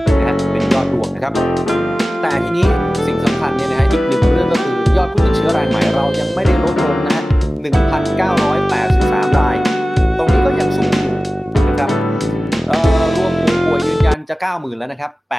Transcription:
Already playing: E4
0.06 F#1 F#3 A3 C#4 E4 A4, kick, closed hi-hat
0.11 C#4
0.39 closed hi-hat
0.60 snare
0.71 snare, closed hi-hat
1.04 closed hi-hat
1.24 A1
1.34 F1 F3 A3 C4 D#4 G4, closed hi-hat
1.57 closed hi-hat
1.66 G1 F3 A3 C4 D#4 F4 G4, closed hi-hat
1.99 snare, closed hi-hat
2.31 A1, closed hi-hat
2.62 E1 E3 G3 B3 D4 F4 G4, kick, closed hi-hat
2.71 F#5
2.95 A4, closed hi-hat
3.27 G4, snare, closed hi-hat
3.59 open hi-hat
3.79 F#1, kick
3.89 E3 G3 B3 D4 E4, closed hi-hat
3.94 B4
4.12 closed hi-hat
4.21 E1 E3 G3 B3 D4 F#4, kick, closed hi-hat
4.54 G4, snare, closed hi-hat
4.86 F#1, kick, closed hi-hat
5.16 A1 E3 G3 A3 B3 G4 G#4, kick, closed hi-hat
5.21 A4
5.25 C4
5.49 C5, closed hi-hat
5.71 snare
5.81 snare, closed hi-hat
6.14 open hi-hat
6.34 C2
6.44 D2 D3 F#3 A#3 C4 F4, kick, closed hi-hat
6.67 closed hi-hat
6.76 D#2 D3 F#3 A#3 C4 F4, closed hi-hat
7.10 snare, closed hi-hat
7.31 kick
7.41 D2, closed hi-hat
7.72 G1 D3 G3 A3 B3 E4 F#5, kick, closed hi-hat
8.05 closed hi-hat
8.27 G4
8.37 snare, closed hi-hat
8.69 F#4, open hi-hat
8.90 A1, kick
9.00 D3 G3 A3 B3 F#4, closed hi-hat
9.23 closed hi-hat
9.31 G1 D3 G3 A3 B3 F#4, kick, closed hi-hat
9.65 snare, closed hi-hat
9.96 A1, kick, closed hi-hat
10.27 G1 D3 G3 A3 B3 F4, kick, closed hi-hat
10.35 F#4
10.60 closed hi-hat
10.82 snare
10.92 snare, closed hi-hat
11.25 closed hi-hat
11.45 A1
11.55 G2 D3 G3 A3 B3 F#4, kick, closed hi-hat
11.78 closed hi-hat
11.87 A2 D3 G3 A3 B3 A4, closed hi-hat
12.20 A1, closed hi-hat
12.52 E1, snare, closed hi-hat
12.73 snare
12.83 F1 F3 A3 C4 E4 A4, kick, closed hi-hat, crash
13.15 closed hi-hat
13.47 F4, snare, closed hi-hat
13.80 A4, open hi-hat
14.00 G1, kick
14.10 E3 F3 A3

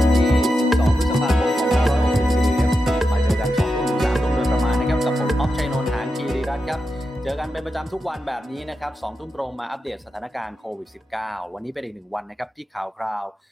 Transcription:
Already playing: C#2 B3 D#4 E4 G#4 B4 C#5 B5
0.01 shaker
0.15 high bongo, shaker
0.29 C#2, high conga
0.43 high bongo, shaker
0.58 shaker
0.72 C#2, cross-stick, shaker
0.86 kick, high bongo, low conga
1.00 B4, shaker
1.14 high bongo, high conga, shaker
1.28 C#2 B3 D#4 E4 G#4 C#5, shaker
1.57 high bongo, shaker
1.71 C#2 B3 D#4 E4 G#4 C#5, shaker
1.85 cross-stick, high bongo, high conga, shaker
2.13 C#2, kick, low conga, shaker
2.29 high bongo, shaker
2.44 shaker
2.58 C#2, high bongo, high conga, shaker
2.72 kick, shaker
2.86 B3 D#4 E4 G#4 E5, kick, shaker
3.01 C#2, cross-stick, high bongo, shaker
3.16 cross-stick
3.29 kick, high bongo, shaker
3.44 high conga, shaker
3.57 B1 C#3 B3 D#4 F#4 B4 C#5, kick, shaker
3.87 shaker
4.00 B1 B3 D#4 F#4 B4 C#5, shaker
4.15 cross-stick, high conga, shaker
4.44 B1, shaker
4.59 shaker
4.73 shaker
4.87 B1, high conga
5.01 shaker
5.16 shaker
5.29 B1, cross-stick, shaker
5.44 kick
5.58 shaker
5.73 high conga, shaker
5.86 B1 B3 D#4 F#4 B4 C#5, shaker
6.15 shaker
6.28 B1 B3 D#4 F#4 B4 C#5, shaker
6.44 cross-stick, high conga, shaker
6.72 B1, kick, shaker
6.87 shaker
7.01 shaker
7.15 B1, high conga
7.29 kick, shaker
7.44 kick, shaker
7.58 C#2, cross-stick, shaker
7.86 B3, kick, shaker
8.00 high conga, shaker
8.14 C#2 B3 D#4 E4 G#4 C#5, kick, shaker
8.44 shaker
8.56 C#2 B3 D#4 E4 G#4 C#5, shaker
8.72 cross-stick, high conga, shaker
9.01 C#2, shaker
9.15 shaker
9.30 shaker
9.43 C#2, high conga
9.58 shaker
9.73 shaker
9.86 C#2, cross-stick, shaker
10.01 kick
10.15 C#4, shaker
10.29 high conga, shaker
10.42 C#2 B3 D#4 E4 G#4 C#5, shaker
10.58 shaker
10.72 shaker
10.85 C#2 B3 D#4 E4 G#4 C#5, shaker
11.01 cross-stick, high conga, shaker
11.16 shaker
11.29 C#2, kick, shaker
11.44 shaker
11.58 shaker
11.72 C#2, high conga
11.86 kick, shaker
12.01 kick, shaker
12.15 C#2, cross-stick, shaker
12.44 kick, shaker
12.58 high conga, shaker

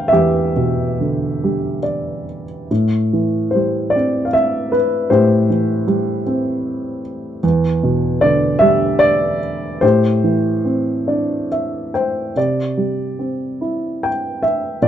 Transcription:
Already playing: B2 D3 G3 F5 G5
0.08 E5
0.13 E2 G4
0.56 B2
1.01 D3
1.44 G3
1.83 D5
2.71 A2
3.13 E3
3.51 C5
3.55 G3
3.90 D5
3.96 C4
4.25 F5
4.33 E5
4.72 B4
5.10 A2 G4 C5
5.50 E3
5.87 G3
6.27 C4
7.43 E2
7.83 B2
8.21 D3 D5
8.59 G3 E5
8.99 D5
9.81 A2 G4 C5
10.24 E3
10.65 C4
11.07 D4 D5
11.52 E5
11.94 C5 G5
12.36 C3 D5
12.77 G3
13.19 C4
13.61 E4
14.03 G5
14.43 E5
14.82 A#2 D5

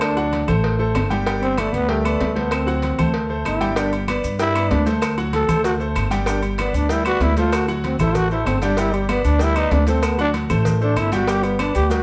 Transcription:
Already playing: D2 A3 A4 C5
0.01 D4, cowbell, high conga, low agogo, claves
0.16 F#3 F#4 F#5, high conga, low agogo
0.33 cowbell, high conga, low agogo
0.48 A1 A3 A4 C5, high conga, low conga, low agogo, claves
0.64 cowbell
0.79 A3 A4 C5, high conga
0.95 G1, cowbell, high conga, low timbale, low agogo, claves
1.10 G3 G4 G5, cowbell, high conga, low agogo
1.26 G3 G4 G5, cowbell, high conga, low agogo
1.42 C4, high conga, low agogo
1.57 A3 B3 B4 D5, cowbell, high conga, low agogo, claves
1.73 D2 B3, low agogo
1.89 G3 A3 G4 G5, cowbell, high conga
2.04 B3 B4 D5, high conga, low agogo, claves
2.20 D2, cowbell, high conga, low timbale, low agogo
2.35 A3 B3 A4 C5, cowbell, high conga
2.51 C4, cowbell, high conga, low agogo, claves
2.66 F#3 F#4 F#5, low agogo
2.82 cowbell, high conga, low agogo
2.98 D2 A3 A4 C5, high conga, low conga, low agogo, claves
3.14 cowbell, high conga
3.29 A3 A4 C5, high conga
3.45 G1 E4, cowbell, high conga, low agogo, claves
3.60 G3 G4 G5, cowbell, high conga, low agogo
3.75 G3 D4 G4 G5, cowbell, high conga, low agogo, maracas
3.92 high conga, low agogo, maracas
4.08 B3 B4 D5, cowbell, high conga, low agogo, claves, maracas
4.24 G2, low agogo, maracas
4.39 G3 E4 G4 G5, cowbell, high conga, maracas
4.55 B3 B4 D5, high conga, low agogo, claves, maracas
4.71 D2 D4, cowbell, high conga, low timbale, low agogo, maracas
4.85 A3 A4 C5, cowbell, high conga, maracas
5.02 cowbell, low agogo, claves, maracas
5.18 F#3 F#4 F#5, low agogo, maracas
5.33 A4, cowbell, high conga, low agogo, maracas
5.48 D2 A3 A4 C5, high conga, low conga, low agogo, claves, maracas
5.64 F#4, cowbell, high conga, maracas
5.79 A3 A4 C5, high conga, maracas
5.96 G1, cowbell, high conga, low agogo, claves, maracas
6.11 G3 G4 G5, cowbell, high conga, low agogo, maracas
6.26 G3 D4 G4 G5, cowbell, high conga, low agogo, maracas
6.43 G3, high conga, low agogo, maracas
6.58 B3 B4 D5, cowbell, high conga, low agogo, claves, maracas
6.73 D2 D4, low agogo, maracas
6.89 G3 E4 G4 G5, cowbell, high conga, maracas
7.05 B3 F#4 B4 D5, high conga, low agogo, claves, maracas
7.20 D2 E4, cowbell, high conga, low timbale, low agogo, maracas
7.37 A3 F4 A4 C5, cowbell, high conga, maracas
7.53 F#4, cowbell, low agogo, claves, maracas
7.68 F#3 A3 F#4 F#5, low agogo, maracas
7.84 C4, cowbell, high conga, low agogo, maracas
7.98 A1 A3 E4 A4 C5, high conga, low conga, low agogo, claves, maracas
8.15 F#4, cowbell, high conga, low conga, maracas
8.31 A3 E4 A4 C5, maracas
8.46 G1 C4, cowbell, high conga, low timbale, low agogo, claves, maracas
8.62 G3 D4 G4 G5, cowbell, high conga, low agogo, maracas
8.77 G3 E4 G4 G5, cowbell, low agogo, maracas
8.93 G3, high conga, low agogo, maracas
9.09 B3 B4 D5, cowbell, high conga, low agogo, claves, maracas
9.24 D2 D4, low agogo, maracas
9.39 G3 E4 G4 G5, cowbell, maracas
9.55 B3 D#4 B4 D5, low agogo, claves, maracas
9.71 D2 D4, cowbell, high conga, low timbale, low agogo, maracas
9.87 A3 C4 A4 C5, cowbell, high conga, maracas
10.03 B3, cowbell, high conga, low agogo, claves, maracas
10.18 F#3 D4 F#4 F#5, low agogo, maracas
10.34 cowbell, high conga, low agogo, maracas
10.50 A1 A3 A4 C5, high conga, low conga, low agogo, claves, maracas
10.65 cowbell, high conga, low conga, maracas
10.81 A3 D4 A4 C5, high conga, maracas
10.96 G1 E4, cowbell, high conga, low agogo, claves, maracas
11.12 G3 F#4 G4 G5, cowbell, high conga, low agogo, maracas
11.27 G3 G4 G5, cowbell, low agogo, maracas
11.43 B3, low agogo, maracas
11.59 B3 D4 B4 D5, cowbell, high conga, low agogo, claves, maracas
11.75 D2 G4, low agogo, maracas
11.90 G3 F#4 G4 G5, cowbell, maracas

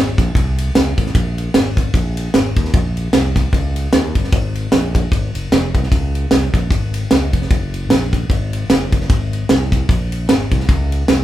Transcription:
Already playing: G#1
0.18 A#1, kick, snare, ride
0.35 C2, kick, ride
0.58 ride
0.75 C#2, snare, ride
0.98 A1, kick, ride
1.06 snare
1.15 A#1, kick, ride
1.38 ride
1.54 G#1, snare, ride
1.77 kick, ride
1.94 A#1, kick, ride
2.17 ride
2.34 G#1, snare, ride
2.56 D#2, kick, ride
2.65 snare
2.74 A#1, kick, ride
2.97 ride
3.13 C2, snare, ride
3.36 kick, snare, ride
3.53 C#2, kick, ride
3.76 ride
3.93 D#2, snare, ride
4.15 G1, kick, ride
4.24 snare
4.32 G#1, kick, ride
4.55 ride
4.72 A#1, snare, ride
4.95 kick, ride
5.12 G#1, kick, ride
5.35 F#1, ride
5.52 F1, snare, ride
5.75 C2, kick, ride
5.83 snare
5.92 C#2, kick, ride
6.15 ride
6.31 C2, snare, ride
6.54 A#1, kick, snare, ride
6.71 G#1, kick, ride
6.94 ride
7.11 C#2, snare, ride
7.33 F1, kick, ride
7.42 snare
7.51 F#1, kick, ride
7.74 ride
7.90 A#1, snare, ride
8.13 kick, ride
8.30 G#1, kick, ride
8.53 ride
8.70 F#1, snare, ride
8.92 kick, ride
9.01 snare
9.10 G#1, kick, ride
9.33 ride
9.49 C2, snare, ride
9.72 kick, snare, ride
9.89 A#1, kick, ride
10.12 ride
10.29 G#1, snare, ride
10.51 C2, kick, ride
10.60 snare
10.69 C#2, kick, ride
10.92 ride
11.08 C2, snare, ride

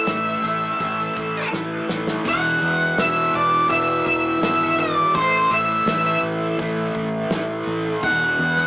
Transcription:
Already playing: E5
0.07 A1 A2 E3 A3, snare, closed hi-hat
0.43 A1 E3 A3, closed hi-hat
0.79 A1 A2 E3 A3, kick, closed hi-hat
1.14 A1 E3 A3, kick, closed hi-hat
1.51 A1 A2 E3 A3, snare
1.88 A1 E3 A3, snare
2.07 snare
2.23 E1 E2 B2 E3, kick, crash
2.29 F#5
2.60 E2 B2 E3
2.98 E1 E2 B2 E3 E5, snare, open hi-hat
3.34 E1 D5
3.68 E1 E2 B2 E3 E5, kick, open hi-hat
4.06 E1 E5, kick
4.41 G#1 E2 B2 E3, snare, open hi-hat
4.80 D5
5.14 A1 A2 E3 A3 C5, kick, open hi-hat
5.51 A1 E3 A3 E5
5.86 A1 A2 E3 A3, snare, open hi-hat
6.23 A1
6.59 A1 A2 E3 A3, kick, open hi-hat
6.95 A1, kick
7.30 A1 A2 E3, snare, open hi-hat
7.34 A3
7.67 A1
8.03 E1 E2 B2 E3 F#5, kick, crash
8.39 E2 B2 E3
8.57 snare

